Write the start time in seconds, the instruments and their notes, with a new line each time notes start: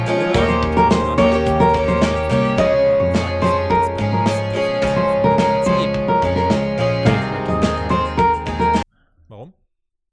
0.06 twelve-string acoustic guitar F3 G#3 C#4 F4, shaker
0.20 shaker
0.34 tine electric piano D#2, twelve-string acoustic guitar D#3 A#3 C#4 G4, kick, shaker
0.48 steel-string acoustic guitar C5, shaker
0.63 kick
0.77 steel-string acoustic guitar A#4, shaker
0.90 steel-string acoustic guitar C5, snare, shaker
1.04 shaker
1.18 tine electric piano D#2, twelve-string acoustic guitar D#3 A#3 C#4 G4, steel-string acoustic guitar C#5, kick, shaker
1.32 twelve-string acoustic guitar A#3 C#4 G4, shaker
1.46 tine electric piano D#2, kick, shaker
1.60 steel-string acoustic guitar A#4, shaker
1.74 twelve-string acoustic guitar D#3 A#3 C#4 G4, kick
1.88 steel-string acoustic guitar C5, shaker
2.01 twelve-string acoustic guitar D#3 A#3 C#4 G4, snare, shaker
2.16 shaker
2.29 tine electric piano C2, twelve-string acoustic guitar D#3 A#3 C#4 G4, shaker
2.44 shaker
2.58 tine electric piano C#2, twelve-string acoustic guitar C#3 F3 G#3 C#4 G#4, steel-string acoustic guitar D#5, kick
3.00 tine electric piano F2, steel-string acoustic guitar C#5
3.14 twelve-string acoustic guitar F3 G#3 C#4 G#4, snare
3.42 twelve-string acoustic guitar F3 G#3 C#4 G#4, steel-string acoustic guitar C5
3.70 steel-string acoustic guitar A#4, kick
3.98 tine electric piano G#2, twelve-string acoustic guitar F3 G#3 C#4 G#4, kick
4.12 steel-string acoustic guitar A#4
4.26 twelve-string acoustic guitar F3 G#3 C#4 G#4, snare
4.54 twelve-string acoustic guitar F3 G#3 C#4 G#4
4.82 tine electric piano C#2, twelve-string acoustic guitar C#3 F3 G#3 C#4 G#4, kick
4.96 steel-string acoustic guitar C5
5.24 tine electric piano C#2, steel-string acoustic guitar A#4
5.38 twelve-string acoustic guitar F3 G#3 C#4 G#4, steel-string acoustic guitar A#4, snare
5.66 tine electric piano C#2, twelve-string acoustic guitar F3 G#3 C#4 G#4, steel-string acoustic guitar C5, kick
5.94 kick
6.08 steel-string acoustic guitar A#4
6.22 tine electric piano F2, twelve-string acoustic guitar F3 G#3 C#4 G#4, kick
6.36 steel-string acoustic guitar A#4, snare
6.50 tine electric piano C#2, twelve-string acoustic guitar F3 G#3 C#4 G#4, snare
6.78 tine electric piano A#1, twelve-string acoustic guitar F3 G#3 C#4 G#4
7.05 tine electric piano C2, twelve-string acoustic guitar C3 D#3 G#3 C4 G#4, steel-string acoustic guitar F5, kick, shaker
7.21 shaker
7.48 tine electric piano D#2, steel-string acoustic guitar D#5, shaker
7.62 twelve-string acoustic guitar D#3 G#3 C4 G#4, snare, shaker
7.77 shaker
7.89 twelve-string acoustic guitar D#3 G#3 C4 G#4, steel-string acoustic guitar C5
8.05 shaker
8.17 steel-string acoustic guitar A#4, kick, shaker
8.33 shaker
8.46 tine electric piano D#2, twelve-string acoustic guitar D#3 G#3 C4 G#4, kick, shaker
8.59 steel-string acoustic guitar A#4, shaker
8.73 twelve-string acoustic guitar D#3 G#3 C4 G#4, snare, shaker